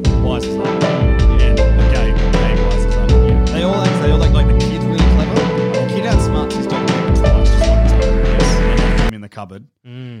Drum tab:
HH |x-x-x-xxx-x-x-xx|x-x-x-x-x-x-x-x-|x-x-x-xxx-x-x-xx|
SD |---oo----o-ooo--|----o-----oooo--|---oo----o-ooooo|
BD |o----oo---------|oo---oo---------|o----oo---------|